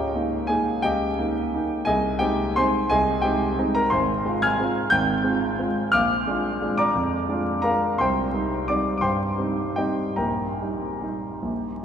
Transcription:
0.00 0.15 C#2 soft
0.00 0.47 G4 medium
0.00 0.46 D#5 medium
0.00 0.50 G5 medium
0.15 0.46 A#3 soft
0.15 0.46 D#4 soft
0.47 0.81 A#3 soft
0.47 0.81 D#4 soft
0.47 0.82 G#4 medium
0.47 0.83 G#5 medium
0.82 1.17 C#2 medium
0.82 1.82 G4 medium
0.82 1.82 D#5 medium
0.82 1.85 G5 medium
1.18 1.50 A#3 soft
1.18 1.50 D#4 soft
1.54 1.84 A#3 soft
1.54 1.84 D#4 soft
1.85 2.20 C2 medium
1.85 2.18 G#4 medium
1.85 2.18 D#5 medium
1.85 2.20 G#5 medium
2.19 2.52 G#3 soft
2.19 2.53 C4 soft
2.19 2.53 D#4 soft
2.19 2.53 G4 medium
2.19 2.55 G5 medium
2.56 2.87 G#3 soft
2.56 2.87 C4 soft
2.56 2.88 D#4 medium
2.56 2.88 C5 medium
2.56 2.88 G#5 medium
2.56 2.90 C6 medium
2.89 3.22 C2 medium
2.89 3.21 G#4 medium
2.89 3.21 D#5 medium
2.89 3.23 G#5 medium
3.22 3.55 G#3 soft
3.22 3.55 C4 soft
3.22 3.55 D#4 medium
3.22 3.56 G4 medium
3.22 3.57 G5 medium
3.58 3.89 G#3 soft
3.58 3.89 C4 soft
3.58 3.89 D#4 medium
3.75 3.91 A#4 medium
3.75 3.92 A#5 medium
3.90 4.24 G#1 medium
3.90 4.39 C5 medium
3.90 4.38 G#5 medium
3.90 4.42 C6 medium
4.25 4.56 G#3 soft
4.25 4.56 C4 soft
4.25 4.56 F4 medium
4.42 4.89 G#5 medium
4.42 4.89 F6 medium
4.42 4.92 G#6 medium
4.60 4.89 G#3 soft
4.60 4.89 C4 soft
4.60 4.89 F4 soft
4.90 5.24 G#1 medium
4.90 5.90 G5 medium
4.90 5.93 G6 medium
5.24 5.56 G#3 soft
5.24 5.56 C4 soft
5.24 5.56 F4 medium
5.59 5.90 G#3 soft
5.59 5.90 C4 soft
5.59 5.91 F4 medium
5.92 6.27 A#1 medium
5.92 6.75 F5 medium
5.92 6.75 D6 medium
5.92 6.79 F6 medium
6.27 6.59 G#3 soft
6.27 6.59 D4 soft
6.27 6.60 F4 soft
6.62 6.92 G#3 soft
6.62 6.92 D4 soft
6.62 6.93 F4 soft
6.78 7.61 D5 medium
6.78 7.60 A#5 medium
6.78 7.64 D6 medium
6.95 7.28 F2 medium
7.29 7.61 G#3 soft
7.29 7.62 D4 soft
7.29 7.62 F4 soft
7.62 7.96 G#3 soft
7.62 7.96 D4 soft
7.62 7.97 F4 soft
7.62 7.97 A#4 medium
7.62 7.97 F5 medium
7.62 7.99 A#5 medium
7.98 8.34 C2 medium
7.98 8.66 C5 medium
7.98 8.67 G5 medium
7.98 8.70 C6 medium
8.33 8.66 G3 soft
8.33 8.66 C4 soft
8.33 8.67 D#4 soft
8.68 9.01 G3 soft
8.68 9.01 C4 soft
8.68 9.01 D#4 soft
8.68 8.95 D5 medium
8.68 8.96 D6 medium
8.98 9.76 C6 medium
8.98 9.04 D6 medium
9.02 9.37 G2 soft
9.02 9.73 C5 medium
9.02 9.73 G5 medium
9.38 9.73 G3 soft
9.38 9.74 C4 soft
9.38 9.74 D#4 soft
9.76 10.14 G3 soft
9.76 10.14 C4 soft
9.76 10.15 D#4 soft
9.76 10.15 G4 soft
9.76 10.15 D#5 soft
9.76 10.16 G5 medium
10.16 10.59 A#1 soft
10.16 11.84 A#4 soft
10.16 11.84 G5 soft
10.16 11.84 A#5 medium
10.61 10.99 G3 soft
10.61 10.99 D#4 soft
11.01 11.39 G3 soft
11.01 11.39 D#4 soft
11.42 11.82 A#1 soft

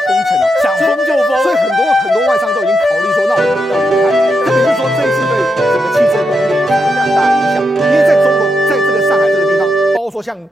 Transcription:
0.04 0.22 F#5 medium
0.04 0.22 F#5 loud
0.23 0.44 F#5 medium
0.23 0.43 F#5 loud
0.41 0.61 E5 medium
0.41 0.57 E5 medium
0.55 0.61 C5 medium
0.60 0.78 D5 medium
0.60 0.94 D5 loud
0.79 0.96 E5 medium
0.97 1.09 D5 medium
0.97 1.14 D5 loud
1.09 1.16 E5 medium
1.15 1.33 D5 medium
1.15 1.35 D5 loud
1.33 1.53 C5 medium
1.33 1.53 C5 loud
1.51 1.72 E5 medium
1.51 1.70 E5 medium
1.70 2.10 G5 loud
1.70 2.09 G5 loud
2.08 2.28 E5 medium
2.08 2.26 E5 loud
2.26 2.44 D5 medium
2.26 2.44 D5 loud
2.45 2.64 D5 medium
2.45 2.62 D5 loud
2.62 2.81 E5 medium
2.62 2.83 E5 medium
2.82 3.39 D5 medium
2.82 3.39 D5 loud
3.36 3.55 G2 medium
3.36 3.55 E3 medium
3.36 3.55 B3 medium
3.36 3.54 G4 medium
3.36 3.54 B4 medium
3.36 3.53 B4 loud
3.55 3.72 E3 soft
3.55 3.73 B3 medium
3.55 3.73 G4 medium
3.55 3.72 B4 medium
3.73 3.91 G2 medium
3.73 3.90 E3 medium
3.73 3.90 B3 medium
3.73 3.90 G4 medium
3.73 3.89 D5 medium
3.73 3.91 D5 medium
3.91 4.07 G2 medium
3.91 4.08 E3 medium
3.91 4.09 B3 medium
3.91 4.09 G4 medium
3.91 4.09 D5 medium
3.91 4.12 D5 medium
4.09 4.28 G2 medium
4.09 4.29 E3 medium
4.09 4.28 B3 medium
4.09 4.27 G4 medium
4.09 4.30 E5 medium
4.09 4.29 E5 medium
4.28 4.45 E3 soft
4.28 4.47 B3 soft
4.28 4.47 G4 medium
4.28 4.43 D5 medium
4.28 4.48 D5 medium
4.42 4.47 B4 medium
4.46 4.65 C3 medium
4.46 4.66 E3 medium
4.46 4.65 A3 medium
4.46 4.63 E4 loud
4.46 4.66 C5 medium
4.46 4.65 C5 loud
4.64 4.83 E3 soft
4.64 4.83 A3 medium
4.64 4.83 E4 medium
4.64 4.83 E5 medium
4.64 4.83 E5 loud
4.82 5.02 C3 medium
4.82 5.02 E3 medium
4.82 5.01 A3 medium
4.82 5.00 E4 medium
4.82 5.01 E5 medium
4.82 5.03 E5 loud
5.02 5.19 C3 medium
5.02 5.20 E3 medium
5.02 5.20 A3 medium
5.02 5.21 E4 medium
5.02 5.33 C5 medium
5.02 5.60 C5 loud
5.20 5.39 C3 medium
5.20 5.39 E3 medium
5.20 5.38 A3 medium
5.20 5.37 E4 medium
5.39 5.57 E3 soft
5.39 5.56 A3 medium
5.39 5.57 E4 medium
5.57 5.76 A2 medium
5.57 5.76 D3 medium
5.57 5.75 A3 medium
5.57 5.73 F#4 loud
5.57 5.76 B4 medium
5.75 5.94 D3 soft
5.75 5.94 A3 soft
5.75 5.94 F#4 medium
5.75 5.96 B4 medium
5.94 6.13 A2 medium
5.94 6.13 D3 medium
5.94 6.12 A3 medium
5.94 6.11 F#4 medium
5.94 6.12 D5 medium
6.13 6.30 A2 medium
6.13 6.31 D3 medium
6.13 6.31 A3 medium
6.13 6.32 F#4 medium
6.13 6.25 D5 medium
6.13 6.22 D5 loud
6.26 6.37 D5 medium
6.31 6.50 A2 medium
6.31 6.50 D3 medium
6.31 6.49 A3 medium
6.31 6.48 F#4 medium
6.31 6.51 E5 medium
6.38 6.49 D5 medium
6.49 6.66 D3 soft
6.49 6.67 A3 medium
6.49 6.68 F#4 medium
6.49 6.67 D5 medium
6.49 6.68 D5 medium
6.67 6.86 G2 medium
6.67 6.87 D3 medium
6.67 6.86 B3 medium
6.67 6.85 G4 medium
6.67 7.57 G5 medium
6.67 7.58 G5 loud
6.86 7.04 D3 soft
6.86 7.04 B3 medium
6.86 7.05 G4 medium
7.04 7.23 G2 medium
7.04 7.22 D3 medium
7.04 7.22 B3 medium
7.04 7.21 G4 medium
7.22 7.40 G2 medium
7.22 7.40 D3 medium
7.22 7.41 B3 medium
7.22 7.42 G4 medium
7.41 7.60 G2 medium
7.41 7.60 D3 medium
7.41 7.59 B3 medium
7.41 7.58 G4 medium
7.59 7.78 D3 soft
7.59 7.79 B3 medium
7.59 7.78 G4 medium
7.76 9.97 G2 medium
7.76 9.97 D3 medium
7.76 9.97 D5 loud
7.80 9.97 B3 medium
7.80 9.97 G4 medium
7.80 9.97 D5 loud

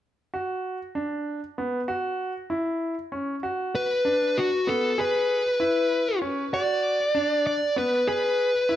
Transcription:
0.34 0.77 F#4 medium
0.95 1.39 D4 medium
1.58 1.80 B3 medium
1.88 2.32 F#4 medium
2.50 2.94 E4 medium
3.12 3.34 C#4 medium
3.43 3.87 F#4 medium
3.75 4.38 B4 medium
4.05 4.49 D4 medium
4.37 4.69 F#4 medium
4.67 4.89 B3 medium
4.67 5.00 A4 medium
4.98 5.42 G#4 medium
4.98 6.19 B4 medium
5.60 6.03 E4 medium
6.22 6.43 C#4 medium
6.53 6.96 F#4 medium
6.53 7.45 D5 medium
7.15 7.58 D4 medium
7.47 7.75 D5 medium
7.76 7.98 B3 medium
7.76 8.07 B4 medium
8.07 8.51 G#4 medium
8.07 8.76 B4 medium
8.69 8.76 E4 medium

